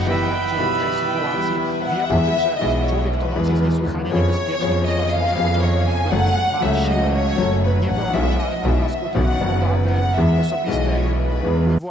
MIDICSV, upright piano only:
0, 0, Header, 1, 2, 480
1, 0, Start_track
1, 0, Key_signature, 4, "major"
1, 0, Tempo, 505051
1, 73, Time_signature, 4, 2, 24, 8
1, 11205, End_track
2, 0, Start_track
2, 0, Title_t, "Upright piano"
2, 0, Program_c, 0, 0
2, 24, Note_on_c, 0, 39, 66
2, 60, Note_on_c, 0, 55, 61
2, 63, Note_on_c, 0, 52, 81
2, 64, Note_on_c, 0, 40, 78
2, 67, Note_on_c, 0, 59, 60
2, 68, Note_on_c, 0, 67, 68
2, 78, Note_off_c, 0, 39, 0
2, 267, Note_off_c, 0, 55, 0
2, 269, Note_off_c, 0, 40, 0
2, 269, Note_off_c, 0, 52, 0
2, 271, Note_off_c, 0, 59, 0
2, 271, Note_off_c, 0, 67, 0
2, 536, Note_on_c, 0, 52, 59
2, 551, Note_on_c, 0, 55, 53
2, 554, Note_on_c, 0, 35, 67
2, 555, Note_on_c, 0, 47, 77
2, 563, Note_on_c, 0, 59, 58
2, 579, Note_on_c, 0, 67, 65
2, 1226, Note_off_c, 0, 52, 0
2, 1234, Note_off_c, 0, 55, 0
2, 1235, Note_off_c, 0, 35, 0
2, 1236, Note_off_c, 0, 47, 0
2, 1240, Note_off_c, 0, 59, 0
2, 1248, Note_off_c, 0, 67, 0
2, 1262, Note_on_c, 0, 52, 69
2, 1274, Note_on_c, 0, 55, 57
2, 1280, Note_on_c, 0, 40, 71
2, 1286, Note_on_c, 0, 59, 53
2, 1301, Note_on_c, 0, 67, 67
2, 1956, Note_off_c, 0, 55, 0
2, 1957, Note_off_c, 0, 52, 0
2, 1958, Note_off_c, 0, 40, 0
2, 1962, Note_off_c, 0, 59, 0
2, 1969, Note_off_c, 0, 67, 0
2, 1988, Note_on_c, 0, 52, 77
2, 1994, Note_on_c, 0, 56, 61
2, 1994, Note_on_c, 0, 59, 60
2, 1998, Note_on_c, 0, 40, 85
2, 1998, Note_on_c, 0, 68, 75
2, 2193, Note_off_c, 0, 56, 0
2, 2193, Note_off_c, 0, 59, 0
2, 2194, Note_off_c, 0, 52, 0
2, 2195, Note_off_c, 0, 40, 0
2, 2195, Note_off_c, 0, 68, 0
2, 2461, Note_on_c, 0, 52, 59
2, 2477, Note_on_c, 0, 56, 62
2, 2482, Note_on_c, 0, 47, 75
2, 2485, Note_on_c, 0, 35, 73
2, 2489, Note_on_c, 0, 59, 60
2, 2506, Note_on_c, 0, 68, 70
2, 3148, Note_off_c, 0, 52, 0
2, 3155, Note_off_c, 0, 56, 0
2, 3158, Note_off_c, 0, 47, 0
2, 3159, Note_off_c, 0, 35, 0
2, 3162, Note_off_c, 0, 59, 0
2, 3170, Note_off_c, 0, 68, 0
2, 3176, Note_on_c, 0, 52, 61
2, 3190, Note_off_c, 0, 52, 0
2, 3190, Note_on_c, 0, 56, 60
2, 3191, Note_on_c, 0, 40, 78
2, 3196, Note_on_c, 0, 52, 78
2, 3201, Note_on_c, 0, 59, 56
2, 3217, Note_on_c, 0, 68, 80
2, 3730, Note_on_c, 0, 38, 42
2, 3788, Note_off_c, 0, 38, 0
2, 3791, Note_on_c, 0, 39, 58
2, 3830, Note_off_c, 0, 40, 0
2, 3845, Note_on_c, 0, 40, 65
2, 3848, Note_off_c, 0, 39, 0
2, 3871, Note_off_c, 0, 56, 0
2, 3874, Note_off_c, 0, 52, 0
2, 3877, Note_off_c, 0, 59, 0
2, 3885, Note_off_c, 0, 68, 0
2, 3905, Note_off_c, 0, 40, 0
2, 3905, Note_on_c, 0, 41, 82
2, 3905, Note_on_c, 0, 53, 81
2, 3910, Note_on_c, 0, 59, 64
2, 3911, Note_on_c, 0, 61, 65
2, 3915, Note_on_c, 0, 68, 77
2, 4106, Note_off_c, 0, 41, 0
2, 4109, Note_off_c, 0, 59, 0
2, 4109, Note_off_c, 0, 61, 0
2, 4110, Note_off_c, 0, 53, 0
2, 4111, Note_off_c, 0, 68, 0
2, 4367, Note_on_c, 0, 53, 72
2, 4376, Note_on_c, 0, 59, 62
2, 4382, Note_on_c, 0, 41, 75
2, 4392, Note_on_c, 0, 61, 61
2, 4402, Note_on_c, 0, 68, 75
2, 5061, Note_off_c, 0, 59, 0
2, 5062, Note_off_c, 0, 53, 0
2, 5064, Note_off_c, 0, 41, 0
2, 5069, Note_off_c, 0, 61, 0
2, 5074, Note_off_c, 0, 68, 0
2, 5077, Note_on_c, 0, 53, 65
2, 5087, Note_on_c, 0, 59, 62
2, 5091, Note_off_c, 0, 53, 0
2, 5093, Note_on_c, 0, 41, 79
2, 5100, Note_on_c, 0, 53, 83
2, 5102, Note_on_c, 0, 61, 63
2, 5118, Note_on_c, 0, 68, 74
2, 5776, Note_off_c, 0, 59, 0
2, 5779, Note_off_c, 0, 41, 0
2, 5783, Note_off_c, 0, 53, 0
2, 5783, Note_off_c, 0, 61, 0
2, 5792, Note_off_c, 0, 68, 0
2, 5813, Note_on_c, 0, 54, 77
2, 5816, Note_on_c, 0, 42, 88
2, 5816, Note_on_c, 0, 61, 67
2, 5817, Note_on_c, 0, 57, 67
2, 5819, Note_on_c, 0, 69, 71
2, 6018, Note_off_c, 0, 54, 0
2, 6019, Note_off_c, 0, 42, 0
2, 6019, Note_off_c, 0, 57, 0
2, 6019, Note_off_c, 0, 61, 0
2, 6020, Note_off_c, 0, 69, 0
2, 6275, Note_on_c, 0, 54, 70
2, 6284, Note_on_c, 0, 57, 64
2, 6287, Note_on_c, 0, 37, 73
2, 6289, Note_on_c, 0, 49, 80
2, 6298, Note_on_c, 0, 61, 60
2, 6310, Note_on_c, 0, 69, 80
2, 6970, Note_off_c, 0, 54, 0
2, 6975, Note_off_c, 0, 57, 0
2, 6976, Note_off_c, 0, 37, 0
2, 6977, Note_off_c, 0, 49, 0
2, 6982, Note_off_c, 0, 61, 0
2, 6988, Note_off_c, 0, 69, 0
2, 6993, Note_on_c, 0, 54, 66
2, 7006, Note_on_c, 0, 57, 59
2, 7008, Note_off_c, 0, 54, 0
2, 7013, Note_on_c, 0, 42, 74
2, 7015, Note_on_c, 0, 54, 73
2, 7020, Note_on_c, 0, 61, 56
2, 7033, Note_on_c, 0, 69, 75
2, 7558, Note_on_c, 0, 32, 47
2, 7615, Note_on_c, 0, 33, 58
2, 7618, Note_off_c, 0, 32, 0
2, 7676, Note_off_c, 0, 33, 0
2, 7680, Note_on_c, 0, 34, 67
2, 7696, Note_off_c, 0, 57, 0
2, 7700, Note_off_c, 0, 42, 0
2, 7701, Note_off_c, 0, 54, 0
2, 7703, Note_off_c, 0, 61, 0
2, 7709, Note_off_c, 0, 69, 0
2, 7731, Note_on_c, 0, 35, 83
2, 7735, Note_on_c, 0, 52, 65
2, 7735, Note_on_c, 0, 56, 62
2, 7735, Note_on_c, 0, 59, 59
2, 7739, Note_off_c, 0, 34, 0
2, 7741, Note_on_c, 0, 47, 77
2, 7743, Note_on_c, 0, 68, 82
2, 7937, Note_off_c, 0, 35, 0
2, 7938, Note_off_c, 0, 52, 0
2, 7938, Note_off_c, 0, 59, 0
2, 7939, Note_off_c, 0, 56, 0
2, 7941, Note_off_c, 0, 47, 0
2, 7942, Note_off_c, 0, 68, 0
2, 8213, Note_on_c, 0, 52, 67
2, 8216, Note_on_c, 0, 56, 54
2, 8216, Note_on_c, 0, 59, 59
2, 8219, Note_on_c, 0, 35, 71
2, 8220, Note_on_c, 0, 47, 82
2, 8223, Note_on_c, 0, 68, 74
2, 8418, Note_off_c, 0, 52, 0
2, 8419, Note_off_c, 0, 56, 0
2, 8419, Note_off_c, 0, 59, 0
2, 8421, Note_off_c, 0, 35, 0
2, 8421, Note_off_c, 0, 47, 0
2, 8423, Note_off_c, 0, 68, 0
2, 8695, Note_on_c, 0, 51, 65
2, 8696, Note_on_c, 0, 47, 84
2, 8697, Note_on_c, 0, 59, 59
2, 8701, Note_on_c, 0, 61, 61
2, 8704, Note_on_c, 0, 35, 79
2, 8707, Note_on_c, 0, 66, 70
2, 8900, Note_off_c, 0, 51, 0
2, 8901, Note_off_c, 0, 47, 0
2, 8901, Note_off_c, 0, 59, 0
2, 8903, Note_off_c, 0, 61, 0
2, 8905, Note_off_c, 0, 35, 0
2, 8906, Note_off_c, 0, 66, 0
2, 8922, Note_on_c, 0, 51, 64
2, 8932, Note_on_c, 0, 59, 57
2, 8940, Note_on_c, 0, 30, 74
2, 8942, Note_on_c, 0, 61, 62
2, 8944, Note_on_c, 0, 42, 71
2, 8962, Note_on_c, 0, 66, 68
2, 9620, Note_off_c, 0, 51, 0
2, 9625, Note_off_c, 0, 59, 0
2, 9629, Note_off_c, 0, 30, 0
2, 9630, Note_off_c, 0, 61, 0
2, 9631, Note_off_c, 0, 42, 0
2, 9640, Note_off_c, 0, 66, 0
2, 9667, Note_on_c, 0, 52, 81
2, 9668, Note_on_c, 0, 56, 63
2, 9669, Note_on_c, 0, 40, 83
2, 9674, Note_on_c, 0, 68, 72
2, 9675, Note_on_c, 0, 59, 65
2, 9870, Note_off_c, 0, 40, 0
2, 9870, Note_off_c, 0, 52, 0
2, 9870, Note_off_c, 0, 56, 0
2, 9873, Note_off_c, 0, 59, 0
2, 9873, Note_off_c, 0, 68, 0
2, 10133, Note_on_c, 0, 52, 65
2, 10140, Note_on_c, 0, 56, 64
2, 10146, Note_on_c, 0, 47, 71
2, 10153, Note_on_c, 0, 35, 79
2, 10159, Note_on_c, 0, 59, 60
2, 10164, Note_on_c, 0, 68, 68
2, 10829, Note_off_c, 0, 52, 0
2, 10832, Note_off_c, 0, 56, 0
2, 10835, Note_off_c, 0, 47, 0
2, 10838, Note_off_c, 0, 35, 0
2, 10841, Note_off_c, 0, 59, 0
2, 10844, Note_off_c, 0, 68, 0
2, 10860, Note_on_c, 0, 52, 76
2, 10874, Note_on_c, 0, 56, 59
2, 10877, Note_on_c, 0, 40, 77
2, 10888, Note_on_c, 0, 59, 62
2, 10900, Note_on_c, 0, 68, 69
2, 11205, Note_off_c, 0, 40, 0
2, 11205, Note_off_c, 0, 52, 0
2, 11205, Note_off_c, 0, 56, 0
2, 11205, Note_off_c, 0, 59, 0
2, 11205, Note_off_c, 0, 68, 0
2, 11205, End_track
0, 0, End_of_file